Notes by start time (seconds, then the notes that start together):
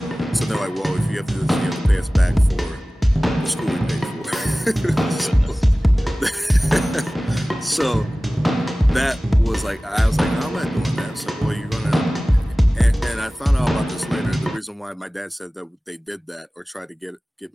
0.11 cross-stick
0.20 snare
0.33 low conga
0.40 closed hi-hat, high conga
0.55 cross-stick
0.76 closed hi-hat, high bongo
0.85 cross-stick, closed hi-hat, high conga
0.98 high conga, low conga
1.28 closed hi-hat, low conga
1.41 high conga
1.50 snare, clap
1.64 high bongo
1.72 cross-stick, closed hi-hat
1.85 kick
2.15 kick, closed hi-hat
2.28 low conga
2.37 kick
2.50 closed hi-hat, high bongo
2.59 cross-stick, closed hi-hat
3.02 kick, closed hi-hat
3.16 high conga
3.24 snare, clap
3.46 closed hi-hat, high bongo
3.59 cross-stick
3.68 snare
3.81 low conga
3.89 closed hi-hat, high conga
4.02 cross-stick
4.24 closed hi-hat, high bongo
4.33 cross-stick, closed hi-hat
4.45 high conga, low conga
4.76 closed hi-hat, low conga
4.89 high conga
4.98 snare, clap
5.11 high bongo
5.20 cross-stick, closed hi-hat
5.33 kick
5.63 kick, closed hi-hat
5.85 kick
5.98 closed hi-hat, high bongo
6.07 cross-stick, closed hi-hat
6.50 kick, closed hi-hat
6.63 high conga
6.72 snare, clap
6.94 closed hi-hat, high bongo
7.07 cross-stick
7.15 snare
7.28 low conga
7.37 closed hi-hat, high conga
7.50 cross-stick
7.72 closed hi-hat, high bongo
7.80 cross-stick, closed hi-hat, high conga
7.94 high conga, low conga
8.24 closed hi-hat, low conga
8.37 high conga
8.46 snare, clap
8.60 high bongo
8.67 cross-stick, closed hi-hat
8.81 kick
8.89 snare
9.11 closed hi-hat
9.24 low conga
9.33 kick
9.46 closed hi-hat, high bongo
9.54 cross-stick, closed hi-hat
9.98 kick, closed hi-hat
10.12 high conga
10.20 snare, clap
10.41 closed hi-hat, high bongo
10.55 cross-stick
10.63 snare
10.77 low conga
10.85 closed hi-hat, high conga
10.98 cross-stick
11.19 closed hi-hat, high bongo
11.28 cross-stick, closed hi-hat
11.42 high conga, low conga
11.72 closed hi-hat, low conga
11.85 high conga
11.94 snare, clap
12.07 high bongo
12.15 cross-stick, closed hi-hat
12.29 kick
12.59 kick, closed hi-hat
12.80 kick
12.94 closed hi-hat, high bongo
13.02 cross-stick, closed hi-hat
13.46 kick, closed hi-hat
13.59 high conga
13.68 snare, clap
13.89 closed hi-hat, high bongo
14.03 cross-stick
14.11 snare
14.25 low conga
14.33 closed hi-hat, high conga
14.46 cross-stick